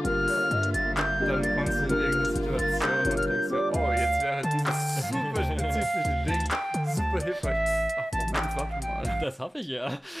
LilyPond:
<<
  \new Staff \with { instrumentName = "Flute" } { \time 4/4 \key d \minor \tempo 4 = 130 f'''4. a'''8 g'''8. f'''16 a'''8 g'''8 | f'''4. a'''8 g'''8. f'''16 g'''8 d'''8 | f''4. a''8 g''8. f''16 a''8 g''8 | f''4. a''8 g''8. f''16 a''8 d''8 |
e''4. a''8 g''8. f''16 g''8 f''8 | }
  \new Staff \with { instrumentName = "Soft synth lead" } { \time 4/4 \key d \minor r8 cis''8 e''4. d''4. | r8 bes'2. d''8 | r1 | r1 |
r1 | }
  \new Staff \with { instrumentName = "Felt piano" } { \time 4/4 \key d \minor <g d' f' bes'>4.~ <g d' f' bes'>16 r8. <g d' f' g'>4. | <g d' f' bes'>4.~ <g d' f' bes'>16 r8. <g d' f' cis''>4 <g d' f' g'>8 | r1 | r1 |
r1 | }
  \new Staff \with { instrumentName = "String section" } { \time 4/4 \key d \minor << { f'1 | f'1 | r1 | r1 |
r1 | } \\ { <d g bes>1~ | <d g bes>1 | r1 | r1 |
r1 | } >> }
  \new Staff \with { instrumentName = "808-style bass" } { \clef bass \time 4/4 \key d \minor g,,8 r8 g,8 g,,2 g,,8~ | g,,4 g,,8 g,,8 r8 g,,8 r4 | d,4 r8 d4~ d16 r8. d,8~ | d,8 r8 d,8 d,8 r8 d8 d,8 r8 |
a,,4 r8 a,,2 a,,8 | }
  \new DrumStaff \with { instrumentName = "Drums" } \drummode { \time 4/4 hh8 hho8 hh16 hh16 hh8 <hc hh>4 hh8 hh8 | hh8 <hh hho>16 hh16 hh8 hh8 <hc hh>8 hh32 hh32 hh32 hh32 r4 | hh8 hho8 \tuplet 3/2 { hh16 r16 r16 hh16 hh16 hh16 <hc hh>16 hh16 hh16 hh16 r16 r16 } hh8 hh8 | hh8 hho8 hh8 hh32 hh32 hh32 hh32 <hc hh>8 hh8 hh8 hh8 |
hh8 hho8 \tuplet 3/2 { hh16 r16 r16 hh16 hh16 hh16 <hc hh>16 hh16 hh16 hh16 r16 r16 } hh8 hh8 | }
>>